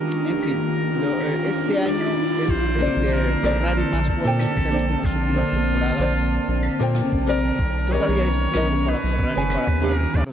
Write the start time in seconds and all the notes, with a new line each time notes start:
Already playing: D#3 D4 F4 G4 A#4 F5, riser
0.43 claves
1.21 claves
1.86 D5, cross-stick
2.01 claves
2.48 A#1 D3 A#3 C4 C5 A5, kick, shaker
2.79 A#3 A4 C5 D5, shaker
2.96 A#1, shaker
3.13 A#4, shaker
3.29 shaker
3.43 A#1 A#3 A4 C5 D5, cross-stick, claves, shaker
3.61 shaker
3.76 A4, shaker
3.93 A#1
4.08 A4, kick, shaker
4.24 A#2 A#3 A4 C5 G5, shaker
4.39 cross-stick, claves, shaker
4.56 A#1, kick, claves, shaker
4.71 A#3 A4 C5 D5, shaker
4.89 shaker
5.03 A#1 F4, kick, shaker
5.34 A#3 A4 C5 D5, shaker
5.52 A#1, shaker
5.68 shaker
5.85 shaker
5.99 A#1 A#3 A4 C5 D5, shaker
6.17 shaker
6.32 shaker
6.48 A#1
6.63 claves, shaker
6.79 A#2 A#3 A4 C5 G5, shaker
6.95 cross-stick, shaker
7.12 A#1, kick, shaker
7.26 A#3 A4 A#4 C5 D5, shaker
7.45 shaker
7.58 B1 D#3 B3 C#4 A#5, kick, shaker
7.90 B3 A#4 C#5 D#5, shaker
8.08 B1, shaker
8.24 shaker
8.40 shaker
8.54 B1 B3 A#4 C#5 D#5, cross-stick, claves, shaker
8.72 shaker
8.87 B4, shaker
9.04 B1
9.18 kick, shaker
9.35 F#1 B3 B4 C#5 G#5, shaker
9.50 cross-stick, claves, shaker
9.67 D#2, kick, claves, shaker
9.81 D#3 G3 D4 F4 G4 A#4 F5, shaker
9.99 shaker
10.14 D#2 D5, kick, shaker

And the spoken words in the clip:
en fin, eh, este año es el eh, Ferrari más fuerte que se ha visto en las últimas temporadas y todavía es tiempo para Ferrari para poder estar